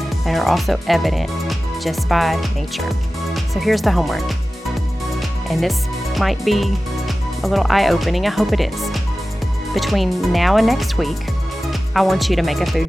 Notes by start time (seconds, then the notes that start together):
Already playing: E3 E4
0.00 open hi-hat, shaker
0.12 E2 B2 G#3 E4 G#4 B4 B5, kick, crash, ride, shaker
0.24 shaker
0.35 clap, open hi-hat
0.47 E2 E4 G#4 C#5 C#6, shaker
0.58 kick, clap, ride, shaker
0.70 shaker
0.81 open hi-hat
0.93 E2 E4 G#4 B4 B5, shaker
1.05 kick, ride, shaker
1.16 shaker
1.28 E2 E4 G#4 C#5 C#6, open hi-hat
1.40 shaker
1.51 kick, clap, ride, shaker
1.63 E2 E4 G#4 B4 B5, shaker
1.74 open hi-hat
1.86 shaker
1.98 E2 E4 G#4 B4 B5, kick, ride, shaker
2.10 shaker
2.21 open hi-hat
2.33 E2 E4 G#4 C#5 C#6, shaker
2.44 kick, clap, ride, shaker
2.56 shaker
2.68 open hi-hat
2.79 E2 E4 G#4 B4 B5, shaker
2.91 kick, ride, shaker
3.02 clap, shaker
3.14 E2 E4 G#4 C#5 C#6, open hi-hat
3.26 shaker
3.37 kick, clap, ride, shaker
3.49 E2 E4 G#4 B4 B5, shaker
3.61 open hi-hat
3.72 open hi-hat, shaker
3.84 B1 D#3 F#3 B3 D#4 F#4 B4 B5, kick, ride, shaker
3.96 shaker
4.07 clap, open hi-hat
4.19 B1 D#4 F#4 C#5 C#6, shaker
4.30 kick, clap, ride, shaker
4.42 shaker
4.53 open hi-hat
4.65 B1 D#4 F#4 B4 B5, shaker
4.77 kick, ride, shaker
4.89 shaker
5.00 B1 D#4 F#4 C#5 C#6, open hi-hat
5.12 shaker
5.23 kick, clap, ride, shaker
5.35 B1 D#4 F#4 B4 B5, shaker
5.47 open hi-hat
5.58 shaker
5.70 D#4 F#4 B4 B5, kick, ride, shaker
5.82 shaker
5.93 open hi-hat
6.05 B1 D#4 F#4 C#5 C#6, shaker
6.16 kick, clap, ride, shaker
6.28 shaker
6.40 open hi-hat
6.51 B1 D#4 F#4 B4 B5, shaker
6.63 kick, ride, shaker
6.74 clap, shaker
6.86 B1 D#4 F#4 C#5 C#6, open hi-hat
6.98 shaker
7.09 kick, clap, ride, shaker
7.21 B1 D#4 F#4 B4 B5, shaker
7.33 open hi-hat
7.44 open hi-hat, shaker
7.56 G#1 B2 G#3 D#4 G#4 B4 B5, kick, ride, shaker
7.68 shaker
7.79 clap, open hi-hat
7.91 G#1 D#4 G#4 C#5 C#6, shaker
8.02 kick, clap, ride, shaker
8.14 shaker
8.26 open hi-hat
8.37 G#1 D#4 G#4 B4 B5, shaker
8.49 kick, ride, shaker
8.61 shaker
8.72 G#1 D#4 G#4 C#5 C#6, open hi-hat
8.84 shaker
8.95 kick, clap, ride, shaker
9.07 G#1 D#4 G#4 B4 B5, shaker
9.19 open hi-hat
9.30 shaker
9.42 G#1 D#4 G#4 B4 B5, kick, ride, shaker
9.54 shaker
9.65 open hi-hat
9.77 G#1 D#4 G#4 C#5 C#6, shaker
9.88 kick, clap, ride, shaker
10.00 shaker
10.12 open hi-hat
10.23 G#1 D#4 G#4 B4 B5, shaker
10.35 kick, ride, shaker
10.46 clap, shaker
10.58 G#1 D#4 G#4 C#5 C#6, open hi-hat
10.70 shaker
10.81 kick, clap, ride, shaker
10.93 G#1 D#4 G#4 B4 B5, shaker
11.04 open hi-hat
11.16 open hi-hat, shaker
11.28 C#2 C#3 E3 E4 G#4 C#5 C#6, kick, ride, shaker
11.40 shaker
11.51 clap, open hi-hat
11.63 C#2 E4 G#4 D#5 D#6, shaker
11.74 kick, clap, ride, shaker
11.86 shaker
11.97 open hi-hat
12.09 C#2 E4 G#4 C#5 C#6, shaker
12.21 kick, ride, shaker
12.33 shaker
12.44 C#2 E4 G#4 D#5 D#6, open hi-hat
12.56 shaker
12.67 kick, clap, ride, shaker
12.79 C#2 E4 G#4 C#5 C#6, shaker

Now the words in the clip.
and are also evident just by nature. So here's the homework. And this might be a little eye-opening. I hope it is. Between now and next week, I want you to make a food